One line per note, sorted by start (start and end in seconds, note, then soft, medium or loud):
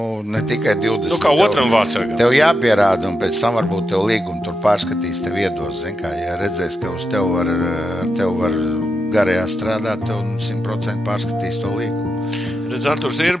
0.36 3.61 D#3 medium
0.36 1.16 G4 soft
0.77 1.99 F4 soft
1.17 2.38 G4 soft
1.59 3.70 A#3 soft
1.99 2.80 F4 soft
2.39 3.19 G4 soft
2.80 4.01 F4 soft
3.21 3.61 G4 soft
3.61 6.82 F3 medium
3.61 4.41 G#4 soft
4.01 5.21 F4 soft
4.42 5.61 G#4 soft
4.82 7.64 C4 soft
5.22 6.01 F4 soft
5.62 6.41 G#4 soft
6.02 6.90 F4 soft
6.42 6.82 G#4 soft
6.82 10.02 C3 medium
6.82 7.61 A#4 medium
7.22 8.40 D#4 soft
7.61 8.81 A#4 soft
8.01 11.23 A#3 soft
8.41 9.20 D#4 soft
8.81 9.61 A#4 soft
9.21 10.10 D#4 soft
9.62 10.02 A#4 soft
10.01 13.28 A#2 medium
10.01 10.81 A#4 medium
10.42 11.63 D4 soft
10.82 12.04 A#4 soft
11.24 13.30 A#3 soft
11.64 12.45 D4 soft
12.05 12.87 A#4 soft
12.46 13.30 D4 soft
12.87 13.28 A#4 soft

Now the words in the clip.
ne tikai 20. nu, kā tev- otram vārdsargam. Tev jāpierāda, un pēc tam varbūt tev līgumu tur pārskatīs, tev iedos. Kā, ja redzēs, ka uz tevi var, ar tevi var garajā strādāt, tev 100% pārskatīs to līgumu. Redz, Arturs ir